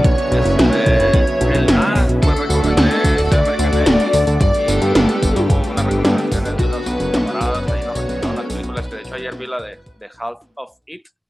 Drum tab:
HH |xxxxxxxxxxxxxxox|xx-xxxxxxxxxxxox|xxxxxxxxxxxxxxox|xx-xxxxxxxxxxxox|
TB |----------------|xxxxxxxxxxxxxxxx|xxxxxxxxxxxxxxxx|xxxxxxxxxxxxxxxx|
SD |----o-------o---|----o-------o---|----o-------o---|----o-------o---|
BD |o-----o-o-----o-|o-----o-o-------|o-----o-o-----o-|o-----o-o-------|

HH |xxxxxxxxxxxxxxox|
TB |xxxxxxxxxxxxxxxx|
SD |-o--o-------o---|
BD |o-----o-o-----o-|